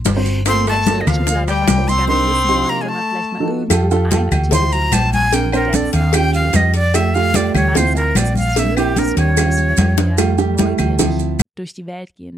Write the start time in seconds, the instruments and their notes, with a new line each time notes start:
0.05 fingered electric bass G1, high bongo, low bongo, high conga, high timbale, low timbale, maracas
0.16 upright piano C4 F#4 C5
0.26 high bongo, high conga, maracas
0.46 upright piano A#3 F4 A4, tenor saxophone C4, flute C6, high bongo, high conga, high timbale, claves, maracas
0.67 tenor saxophone A3, flute A5, high conga, high timbale, maracas
0.87 upright piano A#3 F4 A4, high bongo, high conga, high timbale, low timbale, maracas
0.99 tenor saxophone D#3, flute D#5
1.07 fingered electric bass D2, tenor saxophone F3, flute F5, high conga, low conga, high timbale, claves, maracas
1.27 high bongo, high conga, maracas
1.48 tenor saxophone G3, flute G5, high conga, high timbale, maracas
1.67 fingered electric bass C2, high bongo, low bongo, high conga, high timbale, low timbale, claves, maracas
1.78 upright piano A#3 F4 C5
1.88 tenor saxophone C4, flute C6, high conga, maracas
2.08 upright piano C3 D4 D#4 A#4, tenor saxophone C4, flute C6
2.49 upright piano C3 D4 D#4 G4
2.69 tenor saxophone A#3, flute A#5
2.81 tenor saxophone G#3, flute G#5
2.89 tenor saxophone A3, flute A5
3.40 upright piano F3 D#4 F#4 A4
3.70 fingered electric bass F2, upright piano F4 G4 A4, cowbell, high conga, low agogo, claves, maracas
3.91 upright piano F4 G4 A4, high conga, maracas
4.11 upright piano F4 G4 A4, cowbell, high conga, low timbale, low agogo, maracas
4.32 fingered electric bass D2, high conga, low conga, low agogo, claves, maracas
4.51 upright piano E4 F4 C5, flute C6, cowbell, high conga, low conga, low agogo, maracas
4.72 flute A#5, high conga, maracas
4.92 fingered electric bass A#1, flute A5, cowbell, high conga, low timbale, low agogo, claves, maracas
5.13 flute G#5, high conga, maracas
5.33 upright piano C4 D4 A#4, flute G5, cowbell, high conga, low agogo, maracas
5.52 upright piano C4 D4 C5, flute A#4, high conga, low agogo, claves, maracas
5.73 upright piano C4 D4 A4, flute D5, cowbell, high conga, low timbale, maracas
5.93 fingered electric bass D#2, flute F5, cowbell, low agogo, maracas
6.13 upright piano C#4 F4 G4, flute G5, cowbell, high conga, low agogo, claves, maracas
6.34 flute F5, high conga, maracas
6.53 fingered electric bass F2, flute D#5, cowbell, high conga, low timbale, low agogo, maracas
6.74 flute D5, cowbell, high conga, maracas
6.94 upright piano A3 F4 G4, flute E5, cowbell, high conga, low agogo, claves, maracas
7.14 upright piano A3 F4 G4, flute F5, high conga, maracas
7.34 upright piano A3 F4 G4, flute D5, cowbell, high conga, low timbale, low agogo, maracas
7.54 fingered electric bass D2, flute C#5, high conga, low conga, low agogo, claves, maracas
7.75 upright piano C4 E4 F4, flute C5, cowbell, high conga, low conga, low agogo, maracas
7.95 flute A#4, high conga, maracas
8.15 fingered electric bass A#1, flute D5, cowbell, high conga, low timbale, low agogo, claves, maracas
8.35 flute F5, high conga, maracas
8.56 upright piano A#3 C4 D4, flute E5, cowbell, high conga, low agogo, maracas
8.76 upright piano A#3 C4 E4, flute G4, high conga, low agogo, claves, maracas
8.96 upright piano A#3 C4 D4, flute A#4, cowbell, high conga, low timbale, maracas
9.17 fingered electric bass D#2, flute C#5, cowbell, low agogo, maracas
9.37 upright piano G3 C#4 F4, cowbell, high conga, low agogo, claves, maracas
9.57 high conga, maracas
9.77 fingered electric bass F2, cowbell, high conga, low timbale, low agogo, maracas
9.97 cowbell, high bongo, high timbale, maracas
10.18 upright piano G3 A3 F4, cowbell, high conga, low agogo, claves, maracas
10.38 upright piano G3 A3 G4, high conga, maracas
10.58 upright piano G3 A3 E4, cowbell, high conga, low timbale, low agogo, maracas
10.78 fingered electric bass D2, high conga, low conga, low agogo, claves, maracas
10.99 upright piano F3 C4 E4, cowbell, high conga, low conga, low agogo, maracas
11.19 high conga, maracas
11.39 fingered electric bass A#1